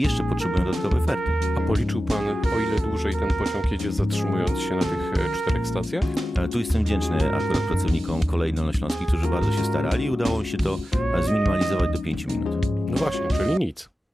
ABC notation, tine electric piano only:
X:1
M:4/4
L:1/16
Q:"Swing 16ths" 1/4=88
K:Ebm
V:1 name="Tine electric piano"
[F,A,DE]3 [F,G,DF]4 z [F,A,DG] [F,A,DE]4 [G,DFG]3- | [G,DFG]4 z2 [F,A,DE]2 [F,A,DA]2 [G,DFG]4- [G,DFG] z | [F,A,DF]3 [A,DFG]4 z [F,A,DE] [A,DFG]4 [F,A,DE]3- | [F,A,DE]4 z2 [A,DFG]2 [A,DFG]2 [A,DFG]4- [A,DFG] z |
[A,DFG]3 [F,A,DE]4 z [F,A,DE] [F,A,DA]4 [A,DFG]3 |]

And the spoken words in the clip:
jeszcze potrzebują dodatkowej oferty. A policzył pan, o ile dłużej ten pociąg jedzie, zatrzymując się na tych e, czterech stacjach? E, Tu jestem wdzięczny akurat pracownikom Kolei Dolnośląskiej, którzy bardzo się starali i udało mi się to e, zminimalizować do 5 minut. No właśnie, czyli nic.